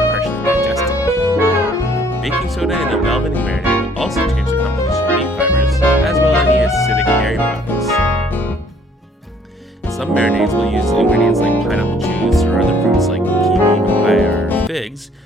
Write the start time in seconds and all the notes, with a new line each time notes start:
Already playing: A#1 A#2 F3 G#3 C#4 D#5
0.24 A#2 F3 G#3 C#4
0.44 F4 G#4 A#4 C#5
0.54 C#2 A#2 F3 G#3 C#4
0.75 F4 G#4 A#4 C5 C#5
0.86 A#2 F3 G#3 C#4 C#5
1.06 F2 B4
1.17 F#2 E3 A3 C#4
1.36 C#4 E4 F#4 G#4 A4 C#5
1.40 A4
1.49 F#2 E3 A3 C#4 G#4
1.68 F#4, muted upright bass stroke
1.79 B1 B2 D#3 A3 C#4
2.10 B2 D#3 A3 C#4
2.30 F4 G#4 C5 C#5
2.41 C#2 C#3 F3 G#3 C4
2.61 C4 D#4 F4 G#4
2.72 D2 C#3 F3 G#3 C4 F4 G#4 C5 C#5
2.91 C4 D#4 F4 G#4
3.02 G#1 C#3 F3 F4 G#4 C5 C#5
3.06 G#3 C4
3.34 C#3 F3 G#3 C4
3.44 C2
3.54 G#1
3.64 G1 G2 F3 A#3 C#4 F4 G4 A#4 C#5
3.95 G2 F3 A#3 C#4
4.06 A#1
4.15 C#2 A#3 C#4 E4 A#4 C5 C#5
4.26 C2 C3 E3 A#3 C#4
4.46 A#4
4.58 C3 E3 A#3 C#4
4.78 C5
4.87 F2 F3 C4 D#5
4.91 D#4 G#4
5.07 C4 D#4 F4 G#4 C5 D#5
5.19 F3 C4 D#4 G#4
5.38 F#2 C#5
5.50 C2 F3 C4
5.54 D#4 G#4
5.73 C5
5.81 F3 C4 D#4 F4 G#4 C5 C#5 F5
6.00 G2 D#5
6.12 C2 C3 F#3 A#3 D4 D#4 F#4 A#4
6.17 D#4
6.32 F#4 A#4 C5 D#5 F5
6.44 C3 F#3 A#3 D#4 D#5
6.67 F#5
6.73 B1 B2 D#3 A3 C#4
7.05 B2 D#3 A3 C#4 D#4 F#4 A4 B4 C#5 F5
7.35 A#1 A#2 F3 G#3 G#4 A#4 C#5 F5
7.39 C#4
7.67 A#2 F3 G#3 C4 C#4 F4 G#4
7.87 G#4 A#4 C#5 D#5, muted upright bass stroke
7.98 F1 A#2 F3 G#3 C#4
8.31 A#2 F3 G#3 C#4
8.50 D#2
9.84 F#2 F#3 A#3 F4 G#4
10.07 F3 G#3 A#3 C#4
10.15 F#3 A#3 F4 G#4
10.34 F3 G#3 C4, muted upright bass stroke
10.38 D#4
10.46 C#2 F#3 G#3 A#3 F4 G#4
10.50 C#4
10.70 C#3 G#3 A#3 F#4
10.76 F#3 A#3 F4 G#4
10.82 F3 A#3 C#4 G#4
10.96 F#3 G#3 A#3 D4 F4, muted upright bass stroke
11.02 C#3 G#3 A#3 F#4
11.07 A#1 A#2 F#3 G#3 D4
11.12 G#3 A#3 D4 F4
11.32 F3 G#3 A#3 D4
11.40 A#2 F#3 G#3 D4
11.62 D3 F3 G#3 A#3
11.70 F1 A#2 F#3 G#3 D4
12.02 A#2 F#3 G#3 D4
12.21 F#3 A#3 C#4 D#4 F4
12.32 D#2 D#3 F#3 C#4 F4
12.52 F3 F#3 A#3 C#4
12.62 A#2 D#3 F#3 C#4 F4
12.84 F#3 A#3 C#4 D#4 F4
12.94 F#2 D#3 F#3 C#4 F4
13.15 F#3 A#3 C#4 F4
13.25 C#3 D#3 F#3 A#3 C#4 F4 F#4
13.55 G#2 F#3 A3 C4 D#4 G#4
13.60 C4
13.76 F#3 C4 D#4
13.87 G#2 A2 F#3 A3 C4
14.07 F#3 A3 C4 D#4 G#4
14.18 D#2 G#2 F#3 A3 C4
14.48 G#2 F#3 A3 C4
14.59 F#2